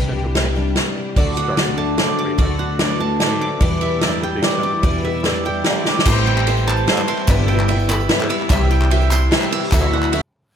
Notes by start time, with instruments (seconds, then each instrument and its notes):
Already playing: upright bass C2, twelve-string acoustic guitar C3 E3 G3 D4 G4, steel-string acoustic guitar C3 G3
0.17 steel-string acoustic guitar G4
0.35 twelve-string acoustic guitar E3 G3 D4 G4, steel-string acoustic guitar E4, snare, ride
0.55 steel-string acoustic guitar G3, twelve-string acoustic guitar G3 D4 G4
0.76 twelve-string acoustic guitar E3 G3 D4 G4, steel-string acoustic guitar D5, snare, ride
0.98 steel-string acoustic guitar G4
1.16 upright bass D2, upright piano D2 D3 F#3 D4 A4 D5, twelve-string acoustic guitar D3 A3 D4 F#4, steel-string acoustic guitar D3, qanun D5, kick, ride
1.37 steel-string acoustic guitar F#4, qanun F#5, ride
1.57 twelve-string acoustic guitar D3 A3 D4 F#4, upright piano F#3 D4 A4 D5, steel-string acoustic guitar D4, qanun D5, snare, ride
1.78 steel-string acoustic guitar A3, qanun A5
1.98 twelve-string acoustic guitar D3 A3 D4 F#4, upright piano F#3 D4 A4 D5, steel-string acoustic guitar C5, qanun D5, snare, ride
2.19 steel-string acoustic guitar F#4, qanun D6
2.38 upright bass D2, upright piano D2 D3 F#3 D4 A4 D5, twelve-string acoustic guitar D3 A3 D4 F#4, steel-string acoustic guitar D3, qanun D5, kick, ride
2.59 steel-string acoustic guitar F#4, qanun F#5
2.79 twelve-string acoustic guitar D3 A3 D4 F#4, upright piano F#3 D4 A4 B4, steel-string acoustic guitar D4, qanun D5, snare, ride
3.00 steel-string acoustic guitar A3, qanun A5
3.20 twelve-string acoustic guitar D3 A3 D4 F#4, upright piano F#3 D4 A4 D5, steel-string acoustic guitar C5, qanun D5, snare, ride
3.41 steel-string acoustic guitar F#4, qanun D6
3.60 upright piano E2 E3 G3 E4 B4 D5, twelve-string acoustic guitar E2 B2 E3 G3 D4 E4, upright bass E2, steel-string acoustic guitar E3, qanun D5, kick, ride
3.81 steel-string acoustic guitar G4, qanun E5, ride
4.01 twelve-string acoustic guitar E3 G3 D4 E4, upright piano G3 E4 B4 E5, steel-string acoustic guitar D4, qanun D5, snare, ride
4.23 steel-string acoustic guitar G3, qanun G5
4.42 twelve-string acoustic guitar E3 G3 D4 E4, upright piano G3 E4 B4 D5, qanun D5, steel-string acoustic guitar D5, snare, ride
4.63 steel-string acoustic guitar G4, qanun D6
4.83 twelve-string acoustic guitar E2 B2 E3 G3 D4 E4, upright bass E2, upright piano E2 E3 G3 E4 B4 D5, steel-string acoustic guitar E3, qanun D5, kick, ride
5.04 steel-string acoustic guitar G4, qanun E5
5.24 twelve-string acoustic guitar E3 G3 D4 E4, upright piano G3 E4 B4 D5, steel-string acoustic guitar D4, qanun D5, snare, ride
5.45 twelve-string acoustic guitar E3 G3 D4 E4, steel-string acoustic guitar G3, qanun G5
5.64 twelve-string acoustic guitar E3 G3 D4 E4, upright piano G3 E4 B4 D5, qanun D5, steel-string acoustic guitar D5, snare, ride
5.85 twelve-string acoustic guitar E3 G3 D4 E4, steel-string acoustic guitar G4, qanun D6, snare
5.99 snare
6.05 upright bass A1, upright piano A1 A2 G3 E4 A4 C5, twelve-string acoustic guitar A2 E3 G3 C4 E4, qanun C5, kick, clap, crash, tambourine
6.26 qanun G5, clap, tambourine
6.38 clap
6.47 twelve-string acoustic guitar E3 G3 C4 E4, upright piano G3 E4 A4 C5, qanun C5, clap, ride, tambourine
6.57 tambourine
6.68 qanun A5, clap
6.77 tambourine
6.87 twelve-string acoustic guitar E3 G3 C4 E4, upright piano G3 E4 A4 C5, qanun C5, snare, clap, ride
6.98 clap, tambourine
7.08 twelve-string acoustic guitar G3 C4 E4, qanun C6, clap, ride
7.18 clap
7.27 upright bass G1, upright piano G1 G2 G3 E4 B4 D5, twelve-string acoustic guitar G2 D3 E3 G3 B3 E4, qanun E5, kick, clap, ride, tambourine
7.48 qanun G5, clap, tambourine
7.59 clap
7.68 twelve-string acoustic guitar E3 G3 B3 E4, upright piano G3 E4 B4 D5, qanun E5, clap, ride, tambourine
7.79 tambourine
7.89 qanun B5, clap, tambourine
8.00 tambourine
8.09 twelve-string acoustic guitar E3 G3 B3 E4, upright piano G3 E4 B4 D5, qanun E5, snare, clap, ride
8.20 clap, tambourine
8.29 twelve-string acoustic guitar E3 G3 B3 E4, qanun E6, clap, ride
8.41 clap
8.50 upright bass C2, upright piano C2 C3 G3 E4 C5 E5, twelve-string acoustic guitar C3 E3 G3 E4 G4, qanun E5, kick, clap, ride, tambourine
8.71 qanun G5, clap, tambourine
8.82 clap
8.90 twelve-string acoustic guitar E3 G3 E4 G4, upright piano G3 E4 C5 E5, qanun E5, clap, ride, tambourine
9.01 tambourine
9.11 qanun C6, clap, tambourine
9.32 twelve-string acoustic guitar E3 G3 E4 G4, upright piano G3 E4 C5 E5, qanun E5, snare, clap, ride
9.42 clap, tambourine
9.52 qanun E6, clap, ride
9.62 clap
9.72 upright bass D2, upright piano D2 D3 F#3 D4 A4 E5, twelve-string acoustic guitar D3 A3 E4 F#4, qanun E5, kick, clap, ride, tambourine
9.82 clap
9.93 upright piano D5, qanun F#5
10.03 clap, tambourine
10.13 twelve-string acoustic guitar D3 A3 E4 F#4, upright piano F#3 D4 A4 E5, qanun E5, clap, ride